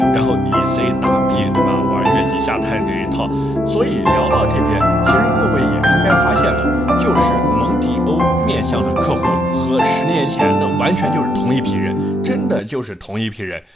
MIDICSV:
0, 0, Header, 1, 2, 480
1, 0, Start_track
1, 0, Key_signature, 0, "major"
1, 0, Tempo, 505476
1, 30, Time_signature, 4, 2, 24, 8
1, 5310, Tempo, 522648
1, 8670, Tempo, 564972
1, 9150, Tempo, 612245
1, 11328, End_track
2, 0, Start_track
2, 0, Title_t, "Grand piano"
2, 0, Program_c, 0, 0
2, 0, Control_c, 0, 64, 127
2, 3, Note_on_c, 0, 79, 74
2, 11, Note_on_c, 0, 76, 54
2, 17, Note_on_c, 0, 67, 55
2, 19, Note_on_c, 0, 36, 50
2, 47, Control_c, 0, 64, 0
2, 165, Control_c, 0, 64, 127
2, 271, Note_on_c, 0, 43, 40
2, 479, Note_off_c, 0, 76, 0
2, 482, Note_off_c, 0, 67, 0
2, 497, Note_on_c, 0, 88, 81
2, 509, Note_on_c, 0, 76, 63
2, 510, Note_off_c, 0, 79, 0
2, 511, Note_on_c, 0, 84, 65
2, 512, Note_on_c, 0, 60, 41
2, 518, Note_on_c, 0, 64, 48
2, 670, Note_off_c, 0, 43, 0
2, 740, Note_off_c, 0, 60, 0
2, 743, Note_off_c, 0, 64, 0
2, 769, Note_on_c, 0, 55, 40
2, 971, Note_off_c, 0, 76, 0
2, 972, Note_off_c, 0, 84, 0
2, 978, Note_off_c, 0, 36, 0
2, 990, Note_on_c, 0, 84, 85
2, 1000, Note_off_c, 0, 88, 0
2, 1000, Note_on_c, 0, 72, 65
2, 1003, Note_on_c, 0, 79, 65
2, 1005, Note_on_c, 0, 36, 47
2, 1156, Note_off_c, 0, 55, 0
2, 1250, Note_on_c, 0, 43, 43
2, 1450, Note_off_c, 0, 72, 0
2, 1452, Note_off_c, 0, 79, 0
2, 1470, Note_on_c, 0, 83, 83
2, 1479, Note_off_c, 0, 84, 0
2, 1481, Note_on_c, 0, 71, 68
2, 1489, Note_on_c, 0, 60, 44
2, 1492, Note_on_c, 0, 64, 49
2, 1632, Note_off_c, 0, 43, 0
2, 1703, Note_off_c, 0, 60, 0
2, 1704, Note_off_c, 0, 64, 0
2, 1731, Note_on_c, 0, 55, 45
2, 1924, Note_off_c, 0, 71, 0
2, 1930, Note_off_c, 0, 36, 0
2, 1950, Note_on_c, 0, 81, 75
2, 1953, Note_off_c, 0, 83, 0
2, 1962, Note_on_c, 0, 69, 61
2, 1963, Note_on_c, 0, 76, 57
2, 1965, Note_off_c, 0, 55, 0
2, 1973, Note_on_c, 0, 37, 59
2, 1979, Control_c, 0, 64, 0
2, 2118, Control_c, 0, 64, 127
2, 2207, Note_on_c, 0, 49, 41
2, 2437, Note_on_c, 0, 57, 46
2, 2438, Note_on_c, 0, 64, 47
2, 2576, Note_off_c, 0, 49, 0
2, 2644, Note_off_c, 0, 57, 0
2, 2644, Note_off_c, 0, 64, 0
2, 2665, Note_on_c, 0, 55, 39
2, 2879, Note_off_c, 0, 37, 0
2, 2905, Note_on_c, 0, 37, 51
2, 3047, Note_off_c, 0, 55, 0
2, 3136, Note_on_c, 0, 49, 45
2, 3373, Note_on_c, 0, 57, 46
2, 3380, Note_on_c, 0, 64, 54
2, 3524, Note_off_c, 0, 49, 0
2, 3585, Note_off_c, 0, 69, 0
2, 3585, Note_off_c, 0, 76, 0
2, 3593, Note_off_c, 0, 57, 0
2, 3597, Note_off_c, 0, 64, 0
2, 3615, Note_on_c, 0, 55, 47
2, 3617, Note_off_c, 0, 81, 0
2, 3835, Note_off_c, 0, 37, 0
2, 3850, Note_on_c, 0, 84, 88
2, 3858, Note_off_c, 0, 55, 0
2, 3859, Note_on_c, 0, 81, 74
2, 3860, Note_on_c, 0, 72, 74
2, 3865, Note_on_c, 0, 38, 62
2, 3879, Control_c, 0, 64, 0
2, 4019, Control_c, 0, 64, 127
2, 4086, Note_off_c, 0, 72, 0
2, 4086, Note_off_c, 0, 81, 0
2, 4089, Note_on_c, 0, 86, 67
2, 4098, Note_off_c, 0, 84, 0
2, 4101, Note_on_c, 0, 74, 53
2, 4101, Note_on_c, 0, 81, 51
2, 4106, Note_on_c, 0, 45, 45
2, 4352, Note_on_c, 0, 57, 46
2, 4357, Note_on_c, 0, 62, 53
2, 4494, Note_off_c, 0, 45, 0
2, 4553, Note_off_c, 0, 74, 0
2, 4553, Note_off_c, 0, 81, 0
2, 4562, Note_on_c, 0, 88, 83
2, 4567, Note_off_c, 0, 57, 0
2, 4570, Note_off_c, 0, 62, 0
2, 4575, Note_on_c, 0, 76, 67
2, 4581, Note_off_c, 0, 86, 0
2, 4584, Note_on_c, 0, 53, 41
2, 4800, Note_off_c, 0, 38, 0
2, 4804, Note_off_c, 0, 76, 0
2, 4810, Note_on_c, 0, 89, 84
2, 4814, Note_off_c, 0, 88, 0
2, 4819, Note_on_c, 0, 77, 70
2, 4823, Note_on_c, 0, 86, 71
2, 4828, Note_on_c, 0, 38, 55
2, 4969, Note_off_c, 0, 53, 0
2, 5075, Note_on_c, 0, 45, 48
2, 5328, Note_on_c, 0, 57, 45
2, 5328, Note_on_c, 0, 62, 52
2, 5456, Note_off_c, 0, 45, 0
2, 5508, Note_off_c, 0, 77, 0
2, 5510, Note_off_c, 0, 86, 0
2, 5533, Note_on_c, 0, 91, 101
2, 5534, Note_off_c, 0, 57, 0
2, 5534, Note_off_c, 0, 62, 0
2, 5540, Note_off_c, 0, 89, 0
2, 5541, Note_on_c, 0, 79, 68
2, 5546, Note_on_c, 0, 53, 47
2, 5760, Note_off_c, 0, 38, 0
2, 5767, Note_off_c, 0, 79, 0
2, 5775, Note_on_c, 0, 89, 90
2, 5780, Note_off_c, 0, 91, 0
2, 5784, Note_on_c, 0, 86, 71
2, 5786, Note_on_c, 0, 77, 66
2, 5787, Note_off_c, 0, 53, 0
2, 5793, Note_on_c, 0, 38, 54
2, 5805, Control_c, 0, 64, 0
2, 5952, Control_c, 0, 64, 127
2, 6010, Note_off_c, 0, 86, 0
2, 6011, Note_off_c, 0, 77, 0
2, 6012, Note_on_c, 0, 88, 80
2, 6022, Note_off_c, 0, 89, 0
2, 6022, Note_on_c, 0, 76, 55
2, 6026, Note_on_c, 0, 50, 39
2, 6274, Note_on_c, 0, 59, 46
2, 6276, Note_on_c, 0, 62, 49
2, 6415, Note_off_c, 0, 50, 0
2, 6477, Note_off_c, 0, 76, 0
2, 6492, Note_off_c, 0, 59, 0
2, 6493, Note_off_c, 0, 62, 0
2, 6496, Note_on_c, 0, 86, 81
2, 6506, Note_off_c, 0, 88, 0
2, 6507, Note_on_c, 0, 74, 59
2, 6512, Note_on_c, 0, 53, 40
2, 6728, Note_off_c, 0, 38, 0
2, 6733, Note_off_c, 0, 74, 0
2, 6744, Note_on_c, 0, 83, 91
2, 6745, Note_off_c, 0, 86, 0
2, 6755, Note_on_c, 0, 71, 63
2, 6759, Note_on_c, 0, 77, 63
2, 6761, Note_on_c, 0, 38, 51
2, 6895, Note_off_c, 0, 53, 0
2, 6999, Note_on_c, 0, 50, 41
2, 7239, Note_on_c, 0, 59, 47
2, 7245, Note_on_c, 0, 62, 49
2, 7373, Note_off_c, 0, 50, 0
2, 7447, Note_off_c, 0, 59, 0
2, 7451, Note_off_c, 0, 62, 0
2, 7467, Note_on_c, 0, 53, 46
2, 7665, Note_off_c, 0, 71, 0
2, 7667, Note_off_c, 0, 77, 0
2, 7677, Note_off_c, 0, 38, 0
2, 7697, Note_off_c, 0, 83, 0
2, 7701, Note_on_c, 0, 84, 89
2, 7703, Note_off_c, 0, 53, 0
2, 7710, Note_on_c, 0, 72, 61
2, 7711, Note_on_c, 0, 79, 61
2, 7715, Control_c, 0, 64, 0
2, 7715, Note_on_c, 0, 40, 53
2, 7834, Control_c, 0, 64, 127
2, 7944, Note_on_c, 0, 48, 40
2, 8187, Note_on_c, 0, 55, 43
2, 8189, Note_on_c, 0, 60, 48
2, 8328, Note_off_c, 0, 48, 0
2, 8391, Note_off_c, 0, 72, 0
2, 8392, Note_off_c, 0, 79, 0
2, 8403, Note_off_c, 0, 55, 0
2, 8404, Note_off_c, 0, 60, 0
2, 8405, Note_on_c, 0, 86, 72
2, 8419, Note_on_c, 0, 74, 52
2, 8422, Note_on_c, 0, 52, 38
2, 8423, Note_off_c, 0, 84, 0
2, 8648, Note_off_c, 0, 40, 0
2, 8651, Note_off_c, 0, 74, 0
2, 8651, Note_on_c, 0, 84, 79
2, 8661, Note_off_c, 0, 86, 0
2, 8663, Note_on_c, 0, 72, 61
2, 8664, Note_on_c, 0, 81, 58
2, 8669, Note_on_c, 0, 41, 50
2, 8670, Note_off_c, 0, 52, 0
2, 8684, Control_c, 0, 64, 0
2, 8832, Control_c, 0, 64, 127
2, 8904, Note_on_c, 0, 48, 42
2, 9113, Note_off_c, 0, 72, 0
2, 9113, Note_off_c, 0, 81, 0
2, 9129, Note_on_c, 0, 81, 79
2, 9141, Note_off_c, 0, 84, 0
2, 9142, Note_on_c, 0, 77, 62
2, 9144, Note_on_c, 0, 69, 58
2, 9147, Note_on_c, 0, 57, 43
2, 9148, Note_on_c, 0, 60, 46
2, 9287, Note_off_c, 0, 48, 0
2, 9357, Note_off_c, 0, 57, 0
2, 9358, Note_off_c, 0, 60, 0
2, 9379, Note_on_c, 0, 52, 37
2, 9588, Note_off_c, 0, 77, 0
2, 9590, Note_off_c, 0, 69, 0
2, 9591, Note_off_c, 0, 81, 0
2, 9595, Note_off_c, 0, 41, 0
2, 9602, Note_on_c, 0, 81, 75
2, 9613, Note_on_c, 0, 69, 61
2, 9616, Note_on_c, 0, 74, 57
2, 9619, Note_on_c, 0, 43, 50
2, 9622, Note_off_c, 0, 52, 0
2, 9639, Control_c, 0, 64, 0
2, 9776, Control_c, 0, 64, 127
2, 9861, Note_on_c, 0, 50, 36
2, 10078, Note_off_c, 0, 69, 0
2, 10080, Note_off_c, 0, 74, 0
2, 10093, Note_on_c, 0, 79, 59
2, 10100, Note_on_c, 0, 67, 41
2, 10104, Note_off_c, 0, 81, 0
2, 10104, Note_on_c, 0, 55, 38
2, 10104, Note_on_c, 0, 74, 43
2, 10110, Note_on_c, 0, 59, 42
2, 10257, Note_off_c, 0, 50, 0
2, 10330, Note_off_c, 0, 55, 0
2, 10334, Note_off_c, 0, 59, 0
2, 10350, Note_on_c, 0, 55, 37
2, 10573, Note_off_c, 0, 43, 0
2, 10593, Note_on_c, 0, 43, 44
2, 10744, Note_off_c, 0, 55, 0
2, 10836, Note_on_c, 0, 50, 35
2, 11038, Note_off_c, 0, 67, 0
2, 11040, Note_off_c, 0, 74, 0
2, 11066, Note_off_c, 0, 79, 0
2, 11073, Note_on_c, 0, 55, 41
2, 11079, Note_on_c, 0, 59, 43
2, 11212, Note_off_c, 0, 50, 0
2, 11284, Note_off_c, 0, 55, 0
2, 11287, Note_off_c, 0, 59, 0
2, 11328, Note_off_c, 0, 43, 0
2, 11328, End_track
0, 0, End_of_file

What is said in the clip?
然后以 C 打 B，对吧？玩越级下探这一套。所以聊到这边，其实各位也应该发现了。就是蒙迪欧面向的客户和十年前那完全就是同一批人，真的就是同一批人。